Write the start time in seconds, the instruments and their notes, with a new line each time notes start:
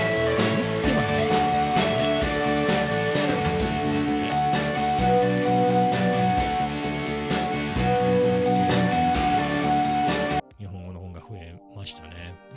Already playing: overdriven electric guitar A2 E3, twelve-string acoustic guitar A3 C#4 E4 A4, tonewheel organ A4 C#5 E5 C#6, lead electric guitar E5
0.14 fingered electric bass E1, overdriven electric guitar A3 C#4 E4, tambourine
0.26 lead electric guitar D5, tambourine
0.37 fingered electric bass A2, overdriven electric guitar E3, twelve-string acoustic guitar A3 C#4 E4, lead electric guitar C#5, snare, closed hi-hat
0.41 twelve-string acoustic guitar A4
0.49 tambourine
0.59 fingered electric bass A1, overdriven electric guitar A2 E3 A3 C#4 E4
0.72 tambourine
0.81 fingered electric bass D2, twelve-string acoustic guitar D3 F#3 A3 F#4 A4, overdriven electric guitar D4, tonewheel organ D5 F#5 D6, lead electric guitar D5, kick, closed hi-hat, tambourine
0.96 tambourine
1.06 fingered electric bass D2, overdriven electric guitar A3 D4 F#4
1.18 lead electric guitar F#5, tambourine
1.28 fingered electric bass D2, overdriven electric guitar D3 D4, twelve-string acoustic guitar F#3 A3 F#4 A4, snare, closed hi-hat
1.51 fingered electric bass D2, overdriven electric guitar A3 D4 F#4, tambourine
1.74 fingered electric bass D2, overdriven electric guitar D3 D4, twelve-string acoustic guitar F#3 A3 F#4 A4, lead electric guitar E5, snare, closed hi-hat
1.88 tambourine
1.98 fingered electric bass D2, overdriven electric guitar D3 A3 D4 F#4
2.11 tambourine
2.20 fingered electric bass D2, twelve-string acoustic guitar D3 F#3 A3 F#4 A4, overdriven electric guitar D4, lead electric guitar D5, kick, closed hi-hat, tambourine
2.45 fingered electric bass D2, overdriven electric guitar A3 D4 F#4, tambourine
2.57 tambourine
2.66 fingered electric bass D2, overdriven electric guitar D3 D4, twelve-string acoustic guitar F#3 A3 F#4 A4, snare, closed hi-hat
2.90 fingered electric bass A1, overdriven electric guitar D4 F#4, tambourine
2.94 overdriven electric guitar A3
3.13 overdriven electric guitar D3 D4, fingered electric bass D3, twelve-string acoustic guitar F#3 A3 F#4 A4, snare
3.26 mid tom, tambourine
3.37 fingered electric bass D2, overdriven electric guitar A3 D4 F#4
3.41 overdriven electric guitar D3, floor tom
3.50 tambourine
3.59 fingered electric bass D2, twelve-string acoustic guitar D3 F#3 A3 D4 F#4, tonewheel organ D4 F#4 A4 F#5, kick, closed hi-hat, tambourine
3.72 tambourine
3.84 fingered electric bass D2
3.95 tambourine
4.05 fingered electric bass D2, twelve-string acoustic guitar F#3 A3 D4 F#4, closed hi-hat
4.29 fingered electric bass D2, lead electric guitar F#5, tambourine
4.51 fingered electric bass D2, twelve-string acoustic guitar F#3 A3 D4 F#4, lead electric guitar D5, snare, closed hi-hat
4.64 tambourine
4.74 fingered electric bass D2, overdriven electric guitar D3, twelve-string acoustic guitar A3 D4 F#4, lead electric guitar F#5
4.98 fingered electric bass B1, twelve-string acoustic guitar B2 F#3 B3 D4 F#4, tonewheel organ B4, lead electric guitar F#5, kick, closed hi-hat, tambourine
5.22 fingered electric bass B1, lead electric guitar D5
5.33 tambourine
5.45 fingered electric bass B1, twelve-string acoustic guitar F#3 B3 D4 F#4, lead electric guitar F#5, closed hi-hat
5.67 fingered electric bass B1, lead electric guitar F#5, tambourine
5.91 fingered electric bass B1, twelve-string acoustic guitar F#3 B3 D4 F#4, lead electric guitar D5, snare, closed hi-hat
6.03 tambourine
6.13 fingered electric bass B1, overdriven electric guitar B2 F#3, twelve-string acoustic guitar B3 D4 F#4
6.18 lead electric guitar F#5
6.37 fingered electric bass D2, twelve-string acoustic guitar D3 F#3 A3 D4 F#4, tonewheel organ A4, lead electric guitar F#5, kick, closed hi-hat, tambourine
6.50 tambourine
6.60 fingered electric bass D2
6.72 tambourine
6.83 fingered electric bass D2, twelve-string acoustic guitar F#3 A3 D4 F#4, closed hi-hat
7.05 fingered electric bass D2, twelve-string acoustic guitar A3 D4 F#4, tambourine
7.30 fingered electric bass D2, twelve-string acoustic guitar F#3 A3 D4 F#4, snare, closed hi-hat
7.42 tambourine
7.53 fingered electric bass D2, overdriven electric guitar D3, twelve-string acoustic guitar A3 D4 F#4
7.75 fingered electric bass B1, twelve-string acoustic guitar B2 F#3 B3 D4, tonewheel organ F#4 B4, kick, closed hi-hat, tambourine
7.80 twelve-string acoustic guitar F#4
8.00 fingered electric bass B1
8.12 tambourine
8.22 fingered electric bass B1, twelve-string acoustic guitar F#3 B3 D4 F#4, closed hi-hat
8.45 fingered electric bass B1, lead electric guitar F#5, tambourine
8.58 tambourine
8.68 fingered electric bass B1, twelve-string acoustic guitar F#3 B3 D4 F#4, lead electric guitar D5, snare, closed hi-hat, tambourine
8.82 tambourine
8.91 fingered electric bass E2, overdriven electric guitar B2 F#3, twelve-string acoustic guitar B3 D4 F#4, lead electric guitar F#5
9.05 tambourine
9.14 fingered electric bass D2, twelve-string acoustic guitar D3 F#3 A3 D4 F#4, tonewheel organ A4, lead electric guitar F#5, kick, crash, tambourine
9.28 tambourine
9.39 fingered electric bass D2, lead electric guitar D5
9.50 tambourine
9.60 fingered electric bass D2, twelve-string acoustic guitar F#3 A3 D4 F#4, lead electric guitar F#5, closed hi-hat
9.85 fingered electric bass D2, lead electric guitar F#5, tambourine
10.07 fingered electric bass D2, twelve-string acoustic guitar F#3 A3 D4 F#4, lead electric guitar D5, snare, closed hi-hat
10.19 tambourine
10.30 fingered electric bass D2, overdriven electric guitar D3 F#3 A3 D4 F#4, lead electric guitar F#5